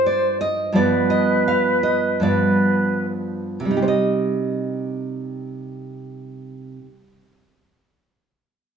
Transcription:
Already playing: nylon-string guitar G2 F3 D4, flute C5
0.06 nylon-string guitar D5
0.41 nylon-string guitar D#5
0.72 nylon-string guitar G2 F3 B3 D5, flute B4
1.10 nylon-string guitar D#5
1.48 nylon-string guitar F5
1.83 nylon-string guitar D#5
2.20 nylon-string guitar G2 F3 B3 D5
2.26 flute B4
3.60 nylon-string guitar C3
3.65 nylon-string guitar G3
3.71 nylon-string guitar D#4
3.77 nylon-string guitar G4
3.82 nylon-string guitar C5
3.88 nylon-string guitar D#5

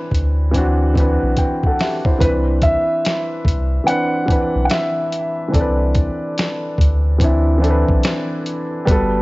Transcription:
Already playing: upright piano E3 C4 D4 B4
0.11 analog synth bass D2, kick, closed hi-hat
0.51 upright piano E3 C4, kick, closed hi-hat
0.55 upright piano D4 F#4
0.94 upright piano E3 C4, kick, closed hi-hat
0.98 upright piano D4 B4
1.23 analog synth bass B1
1.37 upright piano B4 G5, kick, closed hi-hat
1.63 upright piano A4 F#5, kick
1.79 upright piano G4 E5, snare, open hi-hat
2.05 upright piano E4 C5, kick
2.19 analog synth bass C2, upright piano E3 C4 D4, felt piano B4, kick, closed hi-hat
2.25 upright piano B4
2.62 felt piano E5, kick, closed hi-hat
3.05 snare, closed hi-hat
3.45 analog synth bass C2, kick, closed hi-hat
3.84 upright piano E3 C4 D4, felt piano F#5, closed hi-hat
3.89 upright piano B4
4.26 upright piano E3 C4 D4, kick
4.30 upright piano B4, closed hi-hat
4.56 analog synth bass B1
4.65 felt piano F#5
4.70 felt piano E5, snare, closed hi-hat
5.12 closed hi-hat
5.48 upright piano E3 C4
5.52 analog synth bass C2, upright piano D4 A4, felt piano D5, kick, closed hi-hat
5.61 upright piano B4
5.95 kick, closed hi-hat
6.38 snare, closed hi-hat
6.78 analog synth bass D2, kick, closed hi-hat
7.18 upright piano E3 C4 D4, kick, closed hi-hat
7.24 upright piano E4
7.58 upright piano E3 C4 D4
7.63 upright piano A4, closed hi-hat
7.70 upright piano B4
7.88 analog synth bass B1, kick
8.03 snare, closed hi-hat
8.46 closed hi-hat
8.86 analog synth bass G1, upright piano G3 B3, felt piano B4, kick, closed hi-hat
8.90 upright piano F#4 A4

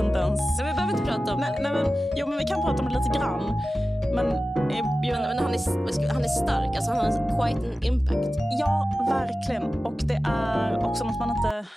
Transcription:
Already playing: upright bass B1, grand piano F#3 B3 E4 A#4 C#5, vibraphone D#5
0.21 upright bass C#2
0.39 vibraphone G#5
0.48 upright bass D#2
0.77 upright bass G#2
0.93 grand piano C#3 F#3 B3 E4 G#4
1.04 upright bass A#2
1.30 upright bass B2
1.46 vibraphone D#5
1.57 upright bass G#2, vibraphone C#5
1.73 grand piano E3 A#3 D#4 G#4 C#5
1.84 upright bass F#2, vibraphone C#5
2.11 upright bass E2, vibraphone D#5
2.27 muted upright bass stroke
2.39 upright bass D#2
2.55 vibraphone G#5
2.65 upright bass C#2, grand piano D#3 G#3 C#4 F#4 B4
2.93 upright bass B1
3.10 grand piano E3 A#3 D#4 G#4 C#5
3.20 upright bass A#1
3.47 upright bass A1
3.63 vibraphone D#5, muted upright bass stroke
3.75 upright bass G#1
4.02 upright bass A#1, vibraphone C#5
4.19 grand piano E3 A#3 D#4 G#4 C#5
4.30 upright bass B1, vibraphone F#5
4.56 upright bass C#2, grand piano D#3 G#3 C#4 F#4 B4
4.73 vibraphone G#5, muted upright bass stroke
4.83 upright bass D2, vibraphone F#5
5.10 upright bass D#2
5.38 upright bass F2, grand piano F#3 C4 D4 F4 A#4
5.65 upright bass F#2, grand piano F#3 C4 D4 F4 A#4
5.92 upright bass D2
5.96 vibraphone D5
6.16 upright bass C2, vibraphone D#5
6.23 vibraphone F5
6.36 grand piano D3 G3 C4 F4 A#4
6.47 upright bass A#1
6.51 vibraphone G5
6.74 upright bass A1
6.80 upright bass G1, vibraphone F5
6.92 upright bass F1, vibraphone F5
7.02 upright bass G1, grand piano D#3 A3 D4 G4 C5
7.29 upright bass A1
7.45 grand piano D#3 A3 D4 G4 C5
7.56 upright bass A#1
7.82 upright bass C2
8.10 upright bass D2, grand piano D3 G3 C4 F4 A#4, vibraphone D5
8.37 upright bass A2, vibraphone F5
8.66 upright bass G2, vibraphone G5
8.91 upright bass F2, vibraphone G5
9.07 grand piano D3 G3 C4 F4 A#4, vibraphone F5
9.18 upright bass G2
9.46 upright bass D#2
9.62 grand piano D#3 A3 D4 G4 C5
9.73 upright bass F2
9.99 upright bass D2
10.26 upright bass A#1, grand piano D#3 G#3 C#4 G4 C5
10.36 vibraphone E5
10.46 vibraphone F5
10.53 upright bass G#1, grand piano F#3 B3 E4 A4 D5
10.70 grand piano F3 A#3 D#4 G#4 C#5
10.80 upright bass A#1, vibraphone G#5
11.09 upright bass G1, vibraphone G#5
11.35 upright bass F1, vibraphone A#5

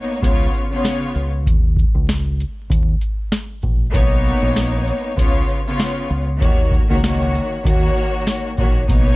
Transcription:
Already playing: string section A#3 B3 D#4 C#5
0.20 fingered electric bass C#2, string section C#3 B3 F4 C#5, kick, closed hi-hat
0.54 shaker
0.71 string section C#3 B3 F4 C#5
0.85 snare, closed hi-hat
1.15 fingered electric bass C#2, shaker
1.46 fingered electric bass D#2, kick, closed hi-hat
1.77 kick, shaker
1.95 fingered electric bass C#2
2.09 snare, closed hi-hat
2.40 closed hi-hat, shaker
2.70 fingered electric bass D#2, kick, closed hi-hat
3.01 closed hi-hat, shaker
3.32 snare, closed hi-hat
3.62 fingered electric bass A#1, kick, shaker
3.91 fingered electric bass B1, string section A#3 B3 D#4 C#5, kick, closed hi-hat
4.26 shaker
4.42 fingered electric bass A#1
4.56 snare, closed hi-hat
4.88 closed hi-hat, shaker
5.15 fingered electric bass C#2, string section C#3 B3 F4 C#5, kick, closed hi-hat
5.49 shaker
5.66 string section C#3 B3 F4 C#5
5.80 snare, closed hi-hat
6.10 fingered electric bass C#2, shaker
6.38 fingered electric bass D#2, string section D#3 A#3 F#4 C#5, kick
6.42 closed hi-hat
6.71 kick, shaker
6.88 fingered electric bass C#2, string section D#3 A#3 F#4 C#5
7.02 string section D#3 A#3 F#4 C#5, snare, closed hi-hat
7.35 closed hi-hat, shaker
7.63 fingered electric bass D#2, string section D#3 A#3 F#4 C#5, kick, closed hi-hat
7.96 shaker
8.27 snare, closed hi-hat
8.57 fingered electric bass A#1, string section D#3 A#3 F#4 C#5, kick, shaker
8.86 fingered electric bass B1, string section A#3 B3 D#4 C#5, kick, closed hi-hat

